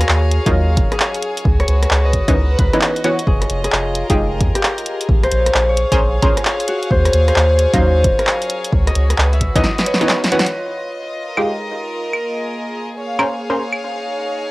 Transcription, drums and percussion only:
0.01 cross-stick, closed hi-hat
0.09 clap
0.31 closed hi-hat
0.46 kick, closed hi-hat
0.77 kick, closed hi-hat
0.92 cross-stick, closed hi-hat
1.00 clap
1.14 closed hi-hat
1.23 closed hi-hat
1.37 closed hi-hat
1.45 kick
1.60 cross-stick, closed hi-hat
1.68 closed hi-hat
1.83 cross-stick, closed hi-hat
1.91 clap
2.13 kick, closed hi-hat
2.28 kick, closed hi-hat
2.59 kick, closed hi-hat
2.73 cross-stick, closed hi-hat
2.81 clap
2.96 closed hi-hat
3.04 closed hi-hat
3.19 closed hi-hat
3.27 kick
3.42 cross-stick, closed hi-hat
3.50 closed hi-hat
3.64 cross-stick, closed hi-hat
3.72 clap
3.95 closed hi-hat
4.10 kick, closed hi-hat
4.41 kick, closed hi-hat
4.55 cross-stick, closed hi-hat
4.63 clap
4.78 closed hi-hat
4.86 closed hi-hat
5.01 closed hi-hat
5.09 kick
5.24 cross-stick, closed hi-hat
5.32 closed hi-hat
5.46 cross-stick, closed hi-hat
5.54 clap
5.77 closed hi-hat
5.92 kick, closed hi-hat
6.22 kick, closed hi-hat
6.37 cross-stick, closed hi-hat
6.45 clap
6.60 closed hi-hat
6.68 closed hi-hat
6.83 closed hi-hat
6.91 kick
7.05 cross-stick, closed hi-hat
7.13 closed hi-hat
7.28 cross-stick, closed hi-hat
7.36 clap
7.59 closed hi-hat
7.74 kick, closed hi-hat
8.04 kick, closed hi-hat
8.19 cross-stick, closed hi-hat
8.27 clap
8.42 closed hi-hat
8.50 closed hi-hat
8.64 closed hi-hat
8.72 kick
8.87 cross-stick, closed hi-hat
8.95 closed hi-hat
9.10 cross-stick, closed hi-hat
9.18 clap
9.33 closed hi-hat
9.41 kick, closed hi-hat
9.55 kick, closed hi-hat
9.63 snare
9.78 snare, closed hi-hat
9.86 closed hi-hat
9.94 snare
10.01 closed hi-hat
10.09 snare, clap
10.24 snare, closed hi-hat
10.32 closed hi-hat
10.39 snare
10.46 closed hi-hat
11.37 claves
12.13 claves
13.19 claves
13.73 claves

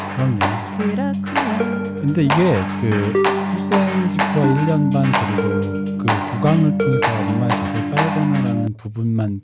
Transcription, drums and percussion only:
0.08 snare
0.18 snare, closed hi-hat
0.31 closed hi-hat
0.42 clap
0.54 closed hi-hat
0.66 closed hi-hat
0.79 snare
0.89 closed hi-hat
1.13 closed hi-hat
1.26 snare
1.36 clap
1.49 snare
1.60 closed hi-hat
1.84 closed hi-hat
1.97 closed hi-hat
2.08 closed hi-hat
2.31 clap
2.54 snare, open hi-hat
2.68 snare
2.79 closed hi-hat
2.91 snare, open hi-hat
3.02 snare
3.16 closed hi-hat
3.25 clap
3.50 closed hi-hat
3.73 snare, clap, open hi-hat
3.79 snare, open hi-hat
3.85 snare, open hi-hat
3.91 snare, open hi-hat
4.10 closed hi-hat
4.20 clap
4.33 closed hi-hat
4.44 closed hi-hat
4.57 snare
4.67 closed hi-hat
4.91 closed hi-hat
5.03 snare
5.14 clap, open hi-hat
5.27 snare
5.38 closed hi-hat
5.62 closed hi-hat
5.74 closed hi-hat
5.86 closed hi-hat
6.09 clap
6.32 closed hi-hat
6.45 snare
6.55 closed hi-hat
6.80 closed hi-hat
7.03 clap
7.27 closed hi-hat
7.51 clap, closed hi-hat
7.64 snare
7.74 snare, closed hi-hat
7.87 closed hi-hat
7.98 clap, closed hi-hat
8.10 closed hi-hat
8.21 closed hi-hat
8.34 snare
8.45 closed hi-hat

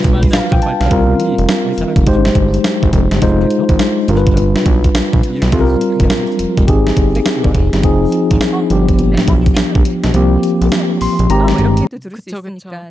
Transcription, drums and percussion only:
0.04 kick, closed hi-hat
0.23 kick, closed hi-hat
0.33 snare, closed hi-hat
0.52 kick
0.62 closed hi-hat
0.81 snare, closed hi-hat
0.91 kick, closed hi-hat
1.20 closed hi-hat
1.38 closed hi-hat
1.49 snare, closed hi-hat
1.78 closed hi-hat
1.96 kick, closed hi-hat
2.06 kick, closed hi-hat
2.25 snare
2.35 kick, closed hi-hat
2.54 closed hi-hat
2.64 snare, closed hi-hat
2.83 kick
2.93 kick, closed hi-hat
3.11 snare, closed hi-hat
3.22 kick, closed hi-hat
3.50 closed hi-hat
3.69 kick, closed hi-hat
3.79 snare, closed hi-hat
4.08 closed hi-hat
4.27 kick, closed hi-hat
4.37 closed hi-hat
4.56 snare
4.66 kick, closed hi-hat
4.84 kick, closed hi-hat
4.95 snare, closed hi-hat
5.13 kick
5.23 closed hi-hat
5.42 snare, closed hi-hat
5.52 kick, closed hi-hat
5.81 closed hi-hat
6.00 kick, closed hi-hat
6.10 snare, closed hi-hat
6.39 closed hi-hat
6.57 kick, closed hi-hat
6.68 kick, closed hi-hat
6.87 snare
6.97 kick, closed hi-hat
7.15 closed hi-hat
7.26 snare, closed hi-hat
7.44 kick
7.54 kick, closed hi-hat
7.73 snare, closed hi-hat
7.83 kick, closed hi-hat
8.12 closed hi-hat
8.31 kick, closed hi-hat
8.41 snare, closed hi-hat
8.70 closed hi-hat
8.89 kick, closed hi-hat
8.99 closed hi-hat
9.17 snare
9.28 kick, closed hi-hat
9.46 kick, closed hi-hat
9.57 snare, closed hi-hat
9.75 kick
9.85 closed hi-hat
10.04 snare, closed hi-hat
10.14 closed hi-hat
10.43 closed hi-hat
10.62 closed hi-hat
10.72 snare, closed hi-hat
11.01 open hi-hat
11.19 closed hi-hat
11.30 closed hi-hat
11.48 snare
11.58 closed hi-hat
11.77 closed hi-hat

